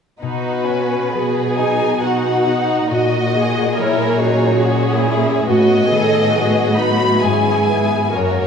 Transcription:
0.22 2.86 B2 soft
0.22 2.94 B2 soft
0.22 0.65 D#4 soft
0.22 1.10 F#4 soft
0.22 1.54 B4 soft
0.68 2.94 B3 soft
0.68 1.14 C#4 soft
1.14 3.77 F#3 soft
1.14 1.58 B3 soft
1.14 2.01 G#4 soft
1.14 1.99 G#4 soft
1.57 2.00 D#4 soft
1.57 2.45 D#4 soft
1.57 2.02 G#5 soft
2.01 2.88 D#4 soft
2.01 2.89 F#4 soft
2.01 4.62 F#4 soft
2.01 2.47 F#4 soft
2.01 2.90 F#5 soft
2.46 2.94 D#4 soft
2.46 2.91 D#4 soft
2.89 5.44 A#2 soft
2.89 5.52 A#2 soft
2.89 3.34 F#4 soft
2.89 3.76 F#4 soft
2.89 3.76 D#5 medium
3.35 5.52 A#3 soft
3.35 3.78 G#4 soft
3.77 6.34 F#3 soft
3.77 4.20 E4 soft
3.77 4.61 G#4 soft
3.77 4.20 A#4 soft
3.77 5.06 C#5 medium
4.20 5.04 C#4 soft
4.20 4.63 D#4 soft
4.20 4.62 F#4 soft
4.62 5.47 C#4 soft
4.62 5.06 F#4 soft
4.62 7.27 F#4 soft
4.62 5.48 G#4 medium
5.05 5.52 C#4 soft
5.05 5.48 E4 soft
5.47 7.20 A2 soft
5.47 7.27 A2 soft
5.47 6.33 B3 soft
5.47 5.91 F#4 soft
5.47 5.90 F#4 soft
5.47 6.74 D#5 medium
5.90 7.27 D#3 soft
5.90 6.34 G#4 soft
5.90 6.34 A4 soft
6.33 7.27 F#3 soft
6.33 7.22 B3 soft
6.33 6.78 F#4 soft
6.33 6.78 G#4 soft
6.77 7.70 B3 soft
6.77 7.23 D#4 soft
6.77 7.22 F#4 medium
6.77 7.23 B5 medium
7.22 8.15 G#2 soft
7.22 8.19 G#2 soft
7.22 7.69 C#4 soft
7.22 8.15 E4 soft
7.22 8.15 G#4 soft
7.22 8.15 G#5 medium
7.69 8.14 B3 soft
7.69 8.20 B3 soft
7.69 8.20 E4 soft
8.15 8.46 F#2 soft
8.15 8.46 A#3 soft
8.15 8.46 F#4 soft
8.15 8.46 A#4 soft
8.15 8.46 C#5 soft

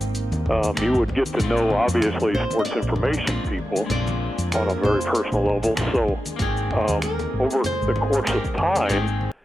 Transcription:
0.00 0.33 G#1 medium
0.00 1.36 D#3 medium
0.00 0.41 A#3 loud
0.00 1.37 A#3 medium
0.00 0.42 C4 medium
0.00 1.36 C4 medium
0.00 0.43 D#4 medium
0.00 0.45 G4 loud
0.00 1.05 G5 medium
0.00 closed hi-hat soft
0.00 muted conga medium
0.00 shaker medium
0.15 closed hi-hat medium
0.15 shaker medium
0.32 0.68 D#2 loud
0.32 closed hi-hat soft
0.32 muted conga medium
0.32 shaker soft
0.46 kick medium
0.46 mid tom medium
0.63 closed hi-hat soft
0.63 high conga medium
0.63 shaker medium
0.75 1.15 G#1 loud
0.75 0.96 A#3 medium
0.75 0.97 C4 medium
0.75 0.98 D#4 medium
0.75 0.98 G4 medium
0.75 finger snap loud
0.75 closed hi-hat medium
0.75 muted conga soft
0.75 shaker medium
0.94 kick loud
0.94 shaker soft
1.08 kick medium
1.08 muted conga medium
1.26 closed hi-hat soft
1.26 high conga medium
1.26 shaker medium
1.36 1.77 A#1 medium
1.36 2.91 G#3 medium
1.36 9.32 G#3 medium
1.36 6.35 A#3 medium
1.36 2.92 C4 medium
1.36 6.35 D4 medium
1.36 kick loud
1.36 closed hi-hat medium
1.36 muted conga soft
1.40 9.32 G#3 medium
1.40 2.93 D4 medium
1.40 2.95 F4 loud
1.40 9.32 G#5 medium
1.40 shaker medium
1.57 shaker soft
1.70 muted conga medium
1.88 2.25 F2 medium
1.88 closed hi-hat soft
1.88 shaker medium
2.02 finger snap loud
2.02 closed hi-hat medium
2.02 mid tom medium
2.02 high conga medium
2.02 shaker medium
2.20 closed hi-hat soft
2.20 muted conga medium
2.20 shaker soft
2.33 2.44 A#1 medium
2.33 2.59 C5 loud
2.50 closed hi-hat soft
2.50 muted conga medium
2.50 shaker medium
2.59 2.65 D#5 medium
2.65 3.90 D5 loud
2.65 closed hi-hat medium
2.65 shaker medium
2.82 3.19 A#1 loud
2.82 shaker soft
2.96 mid tom medium
2.96 muted conga medium
3.13 closed hi-hat soft
3.13 shaker medium
3.26 3.38 A#1 medium
3.26 3.46 G#3 medium
3.26 3.47 C4 medium
3.26 3.48 D4 medium
3.26 3.48 F4 medium
3.26 finger snap loud
3.26 closed hi-hat medium
3.26 muted conga medium
3.26 shaker medium
3.44 kick loud
3.44 shaker soft
3.59 high conga medium
3.76 closed hi-hat soft
3.76 muted conga soft
3.76 shaker medium
3.86 4.28 A#1 loud
3.86 5.41 G#3 medium
3.86 5.42 C4 medium
3.86 closed hi-hat medium
3.86 mid tom medium
3.86 shaker medium
3.91 5.43 D4 medium
3.91 5.45 F4 loud
3.91 4.53 D5 loud
4.07 muted conga medium
4.07 shaker soft
4.38 4.75 F2 loud
4.38 closed hi-hat soft
4.38 shaker medium
4.52 4.84 A#4 medium
4.52 finger snap loud
4.52 closed hi-hat medium
4.52 muted conga medium
4.52 high conga medium
4.52 shaker medium
4.70 closed hi-hat soft
4.70 shaker soft
4.84 4.94 A#1 medium
4.84 5.43 C5 medium
4.84 mid tom medium
4.84 muted conga medium
5.01 closed hi-hat soft
5.01 shaker medium
5.15 closed hi-hat medium
5.15 shaker medium
5.32 5.69 A#1 medium
5.32 muted conga medium
5.32 shaker soft
5.46 kick medium
5.63 closed hi-hat soft
5.63 muted conga medium
5.63 high conga medium
5.63 shaker medium
5.76 5.88 A#1 loud
5.76 5.96 G#3 medium
5.76 5.97 C4 medium
5.76 5.98 D4 medium
5.76 5.98 F4 medium
5.76 finger snap loud
5.76 closed hi-hat medium
5.76 mid tom medium
5.76 shaker medium
5.94 kick loud
5.94 shaker soft
6.08 kick medium
6.08 muted conga medium
6.26 closed hi-hat soft
6.26 high conga medium
6.26 shaker medium
6.36 6.77 G#1 loud
6.36 7.91 A#3 loud
6.36 7.92 C4 medium
6.36 9.32 C4 medium
6.36 9.32 G#4 medium
6.36 kick loud
6.36 closed hi-hat medium
6.36 muted conga medium
6.36 shaker medium
6.41 7.93 D#4 medium
6.41 7.03 G#4 medium
6.41 7.95 G5 loud
6.57 shaker soft
6.71 mid tom medium
6.88 7.25 D#2 medium
6.88 closed hi-hat soft
6.88 muted conga medium
6.88 shaker medium
7.02 7.53 A#4 medium
7.02 finger snap loud
7.02 closed hi-hat medium
7.02 high conga medium
7.02 shaker medium
7.19 closed hi-hat soft
7.19 muted conga medium
7.19 shaker soft
7.33 7.44 G#1 medium
7.51 7.66 G#4 medium
7.51 closed hi-hat soft
7.51 shaker medium
7.64 8.28 C5 loud
7.64 closed hi-hat medium
7.64 mid tom medium
7.64 muted conga soft
7.64 shaker medium
7.82 8.19 G#1 medium
7.82 shaker soft
7.96 muted conga medium
8.13 closed hi-hat soft
8.13 shaker medium
8.25 8.38 G#1 medium
8.25 8.46 A#3 medium
8.25 8.47 C4 medium
8.25 8.47 D#4 medium
8.25 8.90 A#4 loud
8.25 finger snap loud
8.25 closed hi-hat medium
8.25 shaker medium
8.29 8.48 G4 medium
8.44 kick loud
8.44 muted conga medium
8.44 shaker soft
8.58 mid tom medium
8.58 high conga medium
8.76 closed hi-hat medium
8.76 muted conga medium
8.76 shaker medium
8.86 9.27 G#1 medium
8.86 9.32 A#3 medium
8.86 9.32 C4 medium
8.86 closed hi-hat medium
8.86 shaker medium
8.90 9.32 D#4 medium
8.90 9.32 G#4 medium
8.90 9.32 G5 loud
9.07 shaker soft
9.21 muted conga medium

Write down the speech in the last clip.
Um, you would get to know obviously sports information people on a very personal level. So um, over the course of time